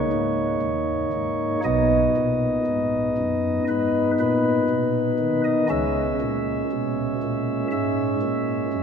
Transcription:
pipe organ
Already playing: A#3 D#4 C#5
0.13 G#2
0.62 D#2
1.13 G#2
1.64 B1 B2 B3 D#4 D#5
2.17 A#2
2.67 G#2
3.18 F#2
3.69 G#2 B4
4.20 A#2 B4
4.70 B2
5.19 D#3
5.44 D#5
5.70 C#2 C#3 G#3 C#4 E5
6.21 A#2
6.72 B2
7.23 A#2
7.72 G#2 E5
8.22 A#2
8.73 F#2

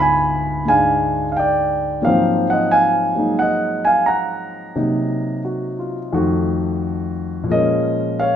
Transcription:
grand piano
Already playing: D2 G#2 B3 F4
0.00 G#5 B5
0.65 G#2 G#3 D4 G#5
0.70 F5
1.32 F5
1.37 D5 G5
2.02 G#2 F#3 A#3 C4 F5
2.06 F3 C5
2.50 D#5 F#5
2.71 F5 G#5
3.15 F#3 G#3 A#3 D#4
3.39 D#5 F#5
3.85 F5 G#5
4.06 F#5 A#5
4.76 C3 F#3 A#3 D#4
5.45 F#4
5.79 F4
6.13 F2 D#3 A3 F#4
7.44 A#2 F3
7.50 G#3 C#4 A#4 D#5
8.20 C#5 F5

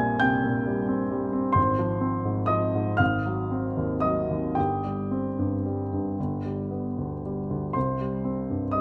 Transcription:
grand piano
Already playing: A#1 G3 C4 E5 G#5 E6 G#6
0.00 A#2
0.20 C3 G5 G6
0.44 A#2
0.66 G3
0.88 C4
1.11 G3
1.33 C4
1.52 G#1 C5 C6
1.79 F3
2.01 C4
2.25 G#2
2.46 F3 D#5 D#6
2.75 G#2
2.97 G#1 F5 F6
3.26 F#3
3.51 C4
3.77 D#2
4.00 F#3 D#5 D#6
4.30 D#2
4.55 G1 G4 G5
4.84 G3
5.11 C4
5.39 G2
5.66 G3
5.93 G2
6.20 G1
6.45 G3
6.71 B3
6.98 D2
7.25 G3
7.51 D2
7.73 C2 C5 C6
8.01 G3
8.25 C4
8.50 G2
8.71 G3 D#5 D#6

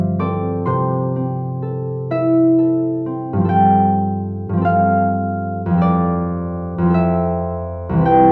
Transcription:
harp
Already playing: G2 F3 C4 C5 D5 E5 F5 D6 E6 F6
0.19 C4 A4 D5 D6
0.66 C3 C5 C6
1.16 C4
1.62 A4
2.11 E4 E5
2.58 A4
3.06 C4
3.33 G2 F3
3.41 C4
3.45 A4
3.49 G5
4.49 G2 F3
4.57 C4
4.61 A4 F5
5.66 F2
5.70 F3 C4
5.78 A4 D5
6.78 F2 F3
6.86 C4
6.90 A4
6.94 E5
7.89 C2 E3
7.97 C4 B4
8.05 G5

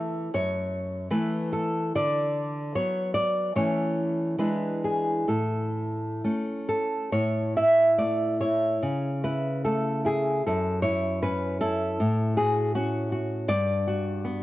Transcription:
nylon-string guitar
Already playing: E3 A3
0.34 F#2 C#5
1.10 E3 A3 B4
1.53 A4
1.95 D3 D5
2.75 F#3 B3 C#5
3.14 D5
3.56 E3 A3 C#4 C#5
4.39 E3 G#3 D4 B4
4.84 G#4
5.28 A2 A4
6.24 A3 C#4
6.69 A4
7.12 A2 C#5
7.56 E4 E5
7.98 A3 D5
8.41 E4 C#5
8.83 C#3
9.23 E4 B4
9.65 A3 A4
10.05 E4 G#4
10.47 F#2 A4
10.82 E4 C#5
11.22 C#4 B4
11.61 E4 A4
12.00 A2
12.37 F#4 G#4
12.75 C#4 F#4
13.12 F#4
13.48 G2 D5
13.88 F#4
14.25 B3

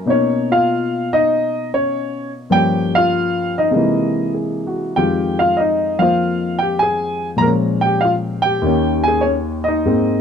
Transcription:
grand piano
0.06 B2 A#3 C#4 D#4
0.10 C#5
0.52 F4 F5
1.13 D#4 D#5
1.74 C#4 C#5
2.50 G2 F3 A#3 C#4 G5
2.54 G4
2.95 F4 F5
3.58 D#4 D#5
3.71 C3 G#3 A#3 D#4
3.76 E3
4.34 G#4
4.67 F#4
4.96 F2 D#3 G#3 F4 G4 G5
5.39 F4 F5
5.57 D#4 D#5
5.99 F3 A#3 F4 C5 F5
6.59 G4 G5
6.79 G#4 G#5
7.36 A#2 F3 A#5
7.42 G#3 A#4
7.47 C#4
7.81 G5
7.86 G4
8.01 F5
8.05 F4
8.42 G4 G5
8.62 D#2 D#3 A#3
8.66 C#4
9.04 G#5
9.08 G#4
9.21 C#5
9.26 C#4
9.64 D#5
9.68 D#4
9.85 G#2 G#3 A#3 C4

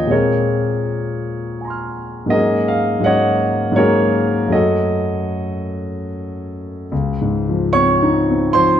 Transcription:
grand piano
Already playing: D#2 F3 A#3 C#4 F4 C#5 D#5 G5
0.06 A#2 G#3 A#3 C4
0.11 F4 G#4 A#4 C#5
1.61 G#5 A#5
1.67 C6 F6
2.26 G#2 F#3 A#3 C#4
2.30 F#4 G#4 A#4 D#5
2.68 F5
3.00 G#2 F#3 A#3 C#4 F#5
3.06 F#4 C#5 D#5
3.72 G#2 F#3 A#3
3.76 C#4 F#4 G#4 A#4 C#5
4.48 F#2 F#3 A3 C#4
4.52 F#4 A4 D#5
6.92 C#2
7.21 G#2
7.49 F3
7.73 C4 C#5 C#6
8.03 D#4
8.31 C4
8.53 F3 C5 C6

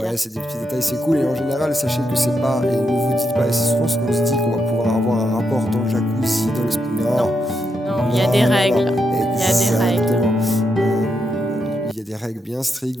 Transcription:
nylon-string guitar
0.36 D3
0.62 D4
0.88 D5
1.12 F#4
1.38 F#5
1.60 D5
1.86 B2
2.11 D4
2.37 D5
2.62 G4
2.88 G5
3.11 D5
3.35 A#2
3.60 D4
3.84 D5
4.07 G#4
4.32 G#5
4.58 D5
4.84 A2
5.11 D4
5.39 D4 E4
5.66 A2
5.95 C#4
6.22 C#4 E4
6.47 D3
6.73 D4
6.98 D5
7.24 F#4
7.49 F#5
7.74 D5
7.98 B2
8.23 D4
8.47 D5
8.73 G4
8.97 G5
9.21 D5
9.46 A#2
9.71 D4
9.96 D4 G#4
10.23 A2
10.48 C#4
10.76 C#4 G4
11.03 D3
11.33 D4
11.61 D5

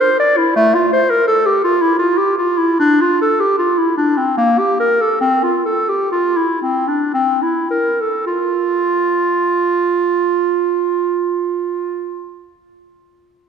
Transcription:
clarinet
0.01 C5
0.20 D5
0.37 E4
0.56 A3
0.74 F4
0.92 C5
1.10 A#4
1.28 A4
1.46 G4
1.64 F4
1.81 E4
1.99 F4
2.18 G4
2.38 F4
2.58 E4
2.80 D4
3.01 F4
3.22 A4
3.40 G4
3.58 F4
3.78 E4
3.98 D4
4.17 C4
4.37 A#3
4.59 G4
4.80 A#4
5.01 A4
5.21 C4
5.43 F4
5.66 A4
5.89 G4
6.12 F4
6.37 E4
6.62 C4
6.88 D4
7.14 C4
7.42 E4
7.71 A#4
8.01 A4
8.27 F4

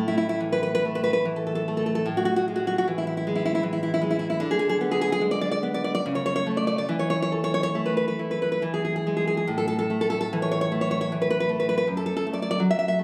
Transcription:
nylon-string guitar
Already playing: A2 A3
0.08 E4
0.18 E4
0.29 E4
0.40 E3
0.52 B4
0.63 B4
0.75 B4
0.85 A3
0.95 B4
1.04 B4
1.13 B4
1.25 E3
1.36 A4
1.47 A4
1.55 A4
1.68 A3
1.77 A4
1.86 A4
1.95 A4
2.06 A2
2.17 F#4
2.25 F#4
2.36 F#4
2.48 G#3
2.56 F#4
2.67 F#4
2.78 F#4
2.88 E3
2.98 E4
3.07 E4
3.17 E4
3.27 G#3
3.35 E4
3.45 E4
3.55 E4
3.63 E3
3.73 E4
3.83 E4
3.94 E4
4.01 G#3
4.11 E4
4.19 E4
4.30 E4
4.40 D3
4.51 G#4
4.59 G#4
4.69 G#4
4.81 B3
4.91 G#4
5.01 G#4
5.12 G#4
5.21 G#3
5.31 D5
5.41 D5
5.51 D5
5.63 B3
5.74 D5
5.84 D5
5.95 D5
6.06 C#3
6.15 C#5
6.26 C#5
6.36 C#5
6.47 A3
6.57 D5
6.67 D5
6.78 D5
6.89 E3
6.99 C#5
7.10 C#5
7.22 C#5
7.32 A4
7.44 C#5
7.54 C#5
7.63 C#5
7.75 A3
7.86 B4
7.97 B4
8.08 B4
8.19 E4
8.31 B4
8.42 B4
8.52 B4
8.62 E3
8.74 G#4
8.85 G#4
8.96 G#4
9.07 G#3
9.17 G#4
9.27 G#4
9.37 G#4
9.47 A2
9.58 A4
9.68 A4
9.79 A4
9.90 A3
10.01 A4
10.10 A4
10.21 A4
10.33 E3
10.42 C#5
10.51 C#5
10.61 C#5
10.72 A3
10.81 C#5
10.91 C#5
11.01 C#5
11.12 E3
11.22 B4
11.30 B4
11.40 B4
11.49 A3
11.60 B4
11.69 B4
11.78 B4
11.87 F#2
11.97 A4
12.06 A4
12.17 A4
12.27 A3
12.33 D5
12.42 D5
12.51 D5
12.60 F#3
12.71 E5
12.79 E5
12.88 E5
12.99 A3

